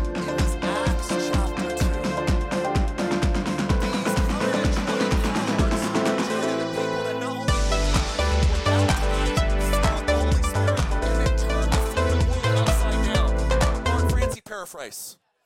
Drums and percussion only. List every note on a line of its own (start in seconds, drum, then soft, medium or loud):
0.05 closed hi-hat soft
0.16 snare medium
0.28 closed hi-hat soft
0.39 kick loud
0.39 snare medium
0.39 clap medium
0.39 closed hi-hat medium
0.52 closed hi-hat soft
0.63 snare medium
0.76 closed hi-hat medium
0.86 kick loud
0.86 snare medium
0.86 closed hi-hat medium
0.99 closed hi-hat medium
1.10 snare medium
1.10 clap medium
1.23 closed hi-hat medium
1.34 kick loud
1.34 snare medium
1.34 clap medium
1.34 closed hi-hat medium
1.47 closed hi-hat medium
1.58 snare medium
1.70 closed hi-hat medium
1.81 kick loud
1.81 snare loud
1.81 closed hi-hat medium
1.94 closed hi-hat soft
2.04 snare medium
2.04 open hi-hat medium
2.17 closed hi-hat soft
2.28 kick loud
2.28 snare loud
2.28 clap medium
2.28 closed hi-hat medium
2.41 closed hi-hat soft
2.52 snare loud
2.52 open hi-hat medium
2.65 closed hi-hat medium
2.76 kick loud
2.76 snare medium
2.76 closed hi-hat medium
2.88 closed hi-hat medium
2.99 snare loud
2.99 clap medium
2.99 open hi-hat medium
3.12 snare loud
3.12 closed hi-hat medium
3.23 kick loud
3.23 snare loud
3.23 clap medium
3.23 closed hi-hat medium
3.35 snare loud
3.35 closed hi-hat medium
3.46 snare loud
3.46 open hi-hat medium
3.59 snare loud
3.59 closed hi-hat medium
3.70 kick loud
3.70 snare loud
3.70 closed hi-hat medium
3.83 snare loud
3.83 closed hi-hat soft
3.94 snare loud
3.94 open hi-hat medium
4.06 snare loud
4.06 closed hi-hat soft
4.17 kick loud
4.17 snare loud
4.17 clap medium
4.17 closed hi-hat medium
4.30 snare loud
4.30 closed hi-hat soft
4.41 snare loud
4.41 open hi-hat medium
4.54 snare loud
4.54 closed hi-hat medium
4.65 kick loud
4.65 snare loud
4.65 closed hi-hat medium
4.77 snare loud
4.77 closed hi-hat medium
4.88 snare loud
4.88 clap medium
4.88 open hi-hat medium
5.01 snare loud
5.01 closed hi-hat medium
5.12 kick loud
5.12 snare loud
5.12 clap medium
5.12 closed hi-hat medium
5.25 snare loud
5.25 closed hi-hat medium
5.36 snare loud
5.36 open hi-hat medium
5.48 snare loud
5.48 closed hi-hat medium
5.59 kick loud
5.59 snare loud
5.59 closed hi-hat medium
5.59 shaker medium
5.72 snare loud
5.72 closed hi-hat soft
5.72 shaker soft
5.83 snare loud
5.83 open hi-hat medium
5.83 shaker soft
5.95 snare loud
5.95 closed hi-hat soft
5.95 shaker medium
6.06 snare loud
6.06 clap medium
6.06 closed hi-hat medium
6.06 shaker medium
6.19 snare loud
6.19 closed hi-hat medium
6.19 shaker medium
6.30 open hi-hat medium
6.30 shaker medium
6.43 closed hi-hat medium
6.43 shaker medium
7.48 kick loud
7.48 closed hi-hat medium
7.48 crash loud
7.48 shaker medium
7.61 closed hi-hat soft
7.61 shaker soft
7.72 open hi-hat medium
7.72 shaker medium
7.84 closed hi-hat medium
7.84 shaker medium
7.95 kick loud
7.95 snare medium
7.95 clap medium
7.95 clap loud
7.95 closed hi-hat medium
7.95 shaker medium
8.08 closed hi-hat soft
8.08 shaker medium
8.19 open hi-hat medium
8.19 shaker medium
8.32 closed hi-hat medium
8.32 shaker medium
8.43 kick loud
8.43 closed hi-hat medium
8.43 shaker medium
8.55 closed hi-hat medium
8.55 shaker medium
8.66 clap medium
8.66 open hi-hat medium
8.66 shaker soft
8.79 closed hi-hat medium
8.79 shaker medium
8.89 kick loud
8.89 snare medium
8.89 clap loud
8.89 clap medium
8.89 closed hi-hat medium
8.89 shaker medium
9.03 closed hi-hat medium
9.03 shaker medium
9.14 open hi-hat medium
9.14 shaker soft
9.26 closed hi-hat medium
9.26 shaker medium
9.37 kick loud
9.37 closed hi-hat medium
9.37 shaker medium
9.50 closed hi-hat soft
9.50 shaker soft
9.61 open hi-hat medium
9.61 shaker soft
9.73 closed hi-hat medium
9.73 shaker medium
9.83 kick loud
9.83 snare medium
9.83 clap medium
9.83 clap loud
9.83 closed hi-hat medium
9.83 shaker medium
9.97 closed hi-hat medium
9.97 shaker medium
10.08 open hi-hat medium
10.08 shaker medium
10.21 closed hi-hat medium
10.21 shaker medium
10.32 kick loud
10.32 closed hi-hat medium
10.32 shaker medium
10.44 closed hi-hat medium
10.44 shaker medium
10.55 clap medium
10.55 open hi-hat medium
10.55 shaker soft
10.68 closed hi-hat medium
10.68 shaker medium
10.78 kick loud
10.78 snare medium
10.78 clap loud
10.78 clap medium
10.78 closed hi-hat medium
10.78 shaker medium
10.91 closed hi-hat medium
10.91 shaker medium
11.02 open hi-hat medium
11.02 shaker medium
11.15 closed hi-hat medium
11.15 shaker medium
11.26 kick loud
11.26 closed hi-hat medium
11.26 shaker medium
11.39 closed hi-hat soft
11.39 shaker soft
11.49 open hi-hat medium
11.49 shaker soft
11.62 closed hi-hat soft
11.62 shaker medium
11.72 kick loud
11.72 snare medium
11.72 clap medium
11.72 clap loud
11.72 closed hi-hat medium
11.72 shaker medium
11.86 closed hi-hat medium
11.86 shaker medium
11.97 open hi-hat medium
11.97 shaker medium
12.10 closed hi-hat medium
12.10 shaker medium
12.21 kick loud
12.21 closed hi-hat medium
12.21 shaker medium
12.33 closed hi-hat medium
12.33 shaker medium
12.44 clap medium
12.44 open hi-hat medium
12.44 shaker soft
12.57 closed hi-hat medium
12.57 shaker medium
12.67 kick loud
12.67 snare medium
12.67 clap loud
12.67 clap medium
12.67 closed hi-hat medium
12.67 shaker medium
12.81 closed hi-hat medium
12.81 shaker medium
12.92 open hi-hat medium
12.92 shaker soft
13.04 closed hi-hat medium
13.04 shaker medium
13.15 kick loud
13.15 closed hi-hat medium
13.15 shaker medium
13.28 closed hi-hat soft
13.28 shaker soft
13.39 open hi-hat medium
13.39 shaker soft
13.51 clap medium
13.51 closed hi-hat soft
13.51 shaker medium
13.61 kick loud
13.61 snare medium
13.61 clap loud
13.61 closed hi-hat medium
13.61 shaker medium
13.75 closed hi-hat medium
13.75 shaker soft
13.86 open hi-hat medium
13.86 shaker medium
13.99 closed hi-hat medium
13.99 shaker medium
14.10 kick loud
14.10 closed hi-hat medium
14.10 shaker medium
14.22 closed hi-hat medium
14.22 shaker medium
14.33 clap medium
14.33 open hi-hat medium
14.33 shaker soft